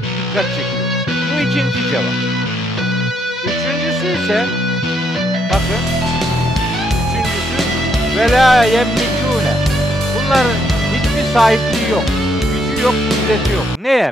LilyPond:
<<
  \new Staff \with { instrumentName = "Lead electric guitar" } { \time 4/4 \key b \dorian \tempo 4 = 87 r8 cis''4 b'2 r8 | b'4 d''8. cis''16 b'4. d''16 e''16 | e''8. a''4 gis''8. e''4. | d''8 e''8 d''4 d''4 e''4 |
d''4 cis''8 a'2 r8 | }
  \new Staff \with { instrumentName = "Distorted electric guitar" } { \clef bass \time 4/4 \key b \dorian <b, fis b>4 <b, fis>8 <e b e'>8 <b, fis>8 <b, fis b>4 <a, e a>8 | <b, fis>8 r8 <e b e'>4 <fis cis' fis'>8 <b, fis>8 <e b e'>8 <b, fis>8 | <e, b, e>4 <e, b,>8 <a, e a>8 <e, b,>8 <e, b, e>4 <d a d'>8 | <a, e a>4 <g, d g>2 <e, b, e>8 <g, d g>8 |
<d a d'>4 <d a>8 <fis cis' fis'>8 <d a>8 <d a d'>4 <b, fis b>8 | }
  \new Staff \with { instrumentName = "Fingered electric bass" } { \clef bass \time 4/4 \key b \dorian r1 | r1 | e,,4 e,,8 a,,8 e,,8 e,,4 d,8 | a,,4 g,,2 e,,8 g,,8 |
d,4 d,8 fis,8 d,8 d,4 b,,8 | }
  \new DrumStaff \with { instrumentName = "Drums" } \drummode { \time 4/4 r4 r4 r4 r4 | r4 r4 r4 r4 | <hho bd>8 hho16 sn16 <hho sn>8 <hho bd>8 <hho bd>8 hho8 <hho sn>8 <hho bd>8 | <hho bd>8 hho8 <hho sn>8 hho8 <hho bd>8 hho8 <hho sn>8 <hho bd>8 |
<hho bd>8 hho8 <hho sn>8 <hho bd>8 <hho bd>8 hho8 <hho sn>8 <hho bd>8 | }
>>